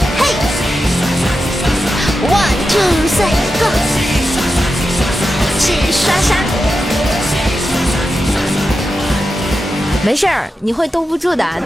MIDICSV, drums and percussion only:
0, 0, Header, 1, 2, 480
1, 0, Start_track
1, 0, Tempo, 412371
1, 41, Time_signature, 4, 2, 24, 8
1, 11721, End_track
2, 0, Start_track
2, 0, Title_t, "Drums"
2, 5, Note_on_c, 9, 49, 127
2, 21, Note_on_c, 9, 36, 124
2, 21, Note_on_c, 9, 38, 111
2, 46, Note_on_c, 9, 54, 29
2, 121, Note_off_c, 9, 49, 0
2, 138, Note_off_c, 9, 36, 0
2, 138, Note_off_c, 9, 38, 0
2, 162, Note_off_c, 9, 54, 0
2, 282, Note_on_c, 9, 54, 80
2, 399, Note_off_c, 9, 54, 0
2, 494, Note_on_c, 9, 46, 63
2, 500, Note_on_c, 9, 36, 117
2, 508, Note_on_c, 9, 54, 107
2, 510, Note_on_c, 9, 38, 107
2, 610, Note_off_c, 9, 46, 0
2, 616, Note_off_c, 9, 36, 0
2, 624, Note_off_c, 9, 54, 0
2, 627, Note_off_c, 9, 38, 0
2, 738, Note_on_c, 9, 54, 79
2, 855, Note_off_c, 9, 54, 0
2, 971, Note_on_c, 9, 46, 68
2, 979, Note_on_c, 9, 36, 127
2, 980, Note_on_c, 9, 54, 82
2, 988, Note_on_c, 9, 38, 114
2, 1088, Note_off_c, 9, 46, 0
2, 1095, Note_off_c, 9, 36, 0
2, 1096, Note_off_c, 9, 54, 0
2, 1104, Note_off_c, 9, 38, 0
2, 1445, Note_on_c, 9, 46, 62
2, 1457, Note_on_c, 9, 36, 116
2, 1459, Note_on_c, 9, 54, 101
2, 1461, Note_on_c, 9, 38, 116
2, 1561, Note_off_c, 9, 46, 0
2, 1573, Note_off_c, 9, 36, 0
2, 1576, Note_off_c, 9, 54, 0
2, 1578, Note_off_c, 9, 38, 0
2, 1933, Note_on_c, 9, 46, 73
2, 1939, Note_on_c, 9, 36, 119
2, 1939, Note_on_c, 9, 54, 32
2, 1949, Note_on_c, 9, 38, 119
2, 2049, Note_off_c, 9, 46, 0
2, 2055, Note_off_c, 9, 54, 0
2, 2056, Note_off_c, 9, 36, 0
2, 2066, Note_off_c, 9, 38, 0
2, 2174, Note_on_c, 9, 54, 80
2, 2290, Note_off_c, 9, 54, 0
2, 2412, Note_on_c, 9, 46, 70
2, 2421, Note_on_c, 9, 54, 106
2, 2422, Note_on_c, 9, 36, 121
2, 2428, Note_on_c, 9, 38, 119
2, 2528, Note_off_c, 9, 46, 0
2, 2538, Note_off_c, 9, 36, 0
2, 2538, Note_off_c, 9, 54, 0
2, 2544, Note_off_c, 9, 38, 0
2, 2677, Note_on_c, 9, 54, 76
2, 2793, Note_off_c, 9, 54, 0
2, 2905, Note_on_c, 9, 36, 127
2, 2905, Note_on_c, 9, 46, 75
2, 2922, Note_on_c, 9, 38, 125
2, 2930, Note_on_c, 9, 54, 82
2, 3021, Note_off_c, 9, 36, 0
2, 3022, Note_off_c, 9, 46, 0
2, 3038, Note_off_c, 9, 38, 0
2, 3046, Note_off_c, 9, 54, 0
2, 3162, Note_on_c, 9, 54, 78
2, 3279, Note_off_c, 9, 54, 0
2, 3383, Note_on_c, 9, 46, 71
2, 3388, Note_on_c, 9, 36, 116
2, 3399, Note_on_c, 9, 38, 113
2, 3399, Note_on_c, 9, 54, 98
2, 3499, Note_off_c, 9, 46, 0
2, 3504, Note_off_c, 9, 36, 0
2, 3516, Note_off_c, 9, 38, 0
2, 3516, Note_off_c, 9, 54, 0
2, 3863, Note_on_c, 9, 57, 112
2, 3868, Note_on_c, 9, 36, 115
2, 3879, Note_on_c, 9, 38, 110
2, 3885, Note_on_c, 9, 54, 27
2, 3979, Note_off_c, 9, 57, 0
2, 3984, Note_off_c, 9, 36, 0
2, 3996, Note_off_c, 9, 38, 0
2, 4002, Note_off_c, 9, 54, 0
2, 4347, Note_on_c, 9, 46, 61
2, 4351, Note_on_c, 9, 54, 106
2, 4353, Note_on_c, 9, 36, 116
2, 4364, Note_on_c, 9, 38, 106
2, 4464, Note_off_c, 9, 46, 0
2, 4468, Note_off_c, 9, 54, 0
2, 4470, Note_off_c, 9, 36, 0
2, 4480, Note_off_c, 9, 38, 0
2, 4594, Note_on_c, 9, 54, 74
2, 4710, Note_off_c, 9, 54, 0
2, 4820, Note_on_c, 9, 46, 64
2, 4832, Note_on_c, 9, 36, 119
2, 4837, Note_on_c, 9, 38, 124
2, 4854, Note_on_c, 9, 54, 80
2, 4937, Note_off_c, 9, 46, 0
2, 4949, Note_off_c, 9, 36, 0
2, 4953, Note_off_c, 9, 38, 0
2, 4971, Note_off_c, 9, 54, 0
2, 5086, Note_on_c, 9, 54, 78
2, 5202, Note_off_c, 9, 54, 0
2, 5306, Note_on_c, 9, 46, 59
2, 5317, Note_on_c, 9, 36, 124
2, 5323, Note_on_c, 9, 38, 119
2, 5328, Note_on_c, 9, 54, 97
2, 5423, Note_off_c, 9, 46, 0
2, 5433, Note_off_c, 9, 36, 0
2, 5439, Note_off_c, 9, 38, 0
2, 5445, Note_off_c, 9, 54, 0
2, 5805, Note_on_c, 9, 36, 115
2, 5806, Note_on_c, 9, 46, 69
2, 5817, Note_on_c, 9, 54, 32
2, 5822, Note_on_c, 9, 38, 111
2, 5922, Note_off_c, 9, 36, 0
2, 5922, Note_off_c, 9, 46, 0
2, 5933, Note_off_c, 9, 54, 0
2, 5938, Note_off_c, 9, 38, 0
2, 6055, Note_on_c, 9, 54, 81
2, 6171, Note_off_c, 9, 54, 0
2, 6282, Note_on_c, 9, 46, 68
2, 6286, Note_on_c, 9, 36, 111
2, 6298, Note_on_c, 9, 38, 116
2, 6301, Note_on_c, 9, 54, 116
2, 6398, Note_off_c, 9, 46, 0
2, 6402, Note_off_c, 9, 36, 0
2, 6415, Note_off_c, 9, 38, 0
2, 6417, Note_off_c, 9, 54, 0
2, 6532, Note_on_c, 9, 54, 75
2, 6648, Note_off_c, 9, 54, 0
2, 6769, Note_on_c, 9, 36, 115
2, 6780, Note_on_c, 9, 46, 72
2, 6787, Note_on_c, 9, 54, 81
2, 6796, Note_on_c, 9, 38, 123
2, 6886, Note_off_c, 9, 36, 0
2, 6896, Note_off_c, 9, 46, 0
2, 6903, Note_off_c, 9, 54, 0
2, 6913, Note_off_c, 9, 38, 0
2, 7026, Note_on_c, 9, 54, 80
2, 7142, Note_off_c, 9, 54, 0
2, 7246, Note_on_c, 9, 36, 111
2, 7254, Note_on_c, 9, 54, 93
2, 7272, Note_on_c, 9, 38, 65
2, 7362, Note_off_c, 9, 36, 0
2, 7370, Note_off_c, 9, 54, 0
2, 7389, Note_off_c, 9, 38, 0
2, 7502, Note_on_c, 9, 54, 31
2, 7510, Note_on_c, 9, 38, 96
2, 7619, Note_off_c, 9, 54, 0
2, 7627, Note_off_c, 9, 38, 0
2, 7628, Note_on_c, 9, 38, 92
2, 7726, Note_on_c, 9, 36, 118
2, 7728, Note_on_c, 9, 49, 98
2, 7744, Note_off_c, 9, 38, 0
2, 7744, Note_on_c, 9, 38, 118
2, 7748, Note_on_c, 9, 54, 34
2, 7843, Note_off_c, 9, 36, 0
2, 7845, Note_off_c, 9, 49, 0
2, 7861, Note_off_c, 9, 38, 0
2, 7865, Note_off_c, 9, 54, 0
2, 7983, Note_on_c, 9, 54, 76
2, 8099, Note_off_c, 9, 54, 0
2, 8197, Note_on_c, 9, 46, 63
2, 8198, Note_on_c, 9, 36, 111
2, 8213, Note_on_c, 9, 38, 105
2, 8213, Note_on_c, 9, 54, 115
2, 8314, Note_off_c, 9, 36, 0
2, 8314, Note_off_c, 9, 46, 0
2, 8329, Note_off_c, 9, 54, 0
2, 8330, Note_off_c, 9, 38, 0
2, 8461, Note_on_c, 9, 54, 77
2, 8577, Note_off_c, 9, 54, 0
2, 8676, Note_on_c, 9, 46, 63
2, 8678, Note_on_c, 9, 36, 119
2, 8692, Note_on_c, 9, 38, 123
2, 8693, Note_on_c, 9, 54, 83
2, 8793, Note_off_c, 9, 46, 0
2, 8795, Note_off_c, 9, 36, 0
2, 8809, Note_off_c, 9, 38, 0
2, 8809, Note_off_c, 9, 54, 0
2, 8927, Note_on_c, 9, 54, 73
2, 9043, Note_off_c, 9, 54, 0
2, 9155, Note_on_c, 9, 36, 117
2, 9155, Note_on_c, 9, 46, 61
2, 9161, Note_on_c, 9, 54, 105
2, 9171, Note_on_c, 9, 38, 110
2, 9271, Note_off_c, 9, 36, 0
2, 9271, Note_off_c, 9, 46, 0
2, 9277, Note_off_c, 9, 54, 0
2, 9288, Note_off_c, 9, 38, 0
2, 9628, Note_on_c, 9, 46, 66
2, 9635, Note_on_c, 9, 36, 117
2, 9644, Note_on_c, 9, 38, 112
2, 9650, Note_on_c, 9, 54, 30
2, 9744, Note_off_c, 9, 46, 0
2, 9751, Note_off_c, 9, 36, 0
2, 9761, Note_off_c, 9, 38, 0
2, 9767, Note_off_c, 9, 54, 0
2, 9889, Note_on_c, 9, 54, 83
2, 10006, Note_off_c, 9, 54, 0
2, 10115, Note_on_c, 9, 46, 68
2, 10118, Note_on_c, 9, 36, 112
2, 10131, Note_on_c, 9, 38, 114
2, 10131, Note_on_c, 9, 54, 100
2, 10231, Note_off_c, 9, 46, 0
2, 10234, Note_off_c, 9, 36, 0
2, 10247, Note_off_c, 9, 38, 0
2, 10247, Note_off_c, 9, 54, 0
2, 10363, Note_on_c, 9, 54, 73
2, 10480, Note_off_c, 9, 54, 0
2, 10582, Note_on_c, 9, 54, 79
2, 10590, Note_on_c, 9, 46, 77
2, 10593, Note_on_c, 9, 36, 123
2, 10606, Note_on_c, 9, 38, 118
2, 10698, Note_off_c, 9, 54, 0
2, 10707, Note_off_c, 9, 46, 0
2, 10709, Note_off_c, 9, 36, 0
2, 10723, Note_off_c, 9, 38, 0
2, 10825, Note_on_c, 9, 54, 78
2, 10941, Note_off_c, 9, 54, 0
2, 11073, Note_on_c, 9, 46, 70
2, 11074, Note_on_c, 9, 36, 117
2, 11077, Note_on_c, 9, 54, 96
2, 11089, Note_on_c, 9, 38, 120
2, 11189, Note_off_c, 9, 46, 0
2, 11190, Note_off_c, 9, 36, 0
2, 11194, Note_off_c, 9, 54, 0
2, 11206, Note_off_c, 9, 38, 0
2, 11555, Note_on_c, 9, 36, 113
2, 11561, Note_on_c, 9, 49, 103
2, 11563, Note_on_c, 9, 54, 30
2, 11577, Note_on_c, 9, 38, 124
2, 11671, Note_off_c, 9, 36, 0
2, 11677, Note_off_c, 9, 49, 0
2, 11679, Note_off_c, 9, 54, 0
2, 11694, Note_off_c, 9, 38, 0
2, 11721, End_track
0, 0, End_of_file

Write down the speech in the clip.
嘿！One two three go！洗刷刷，没事儿，你会兜不住的，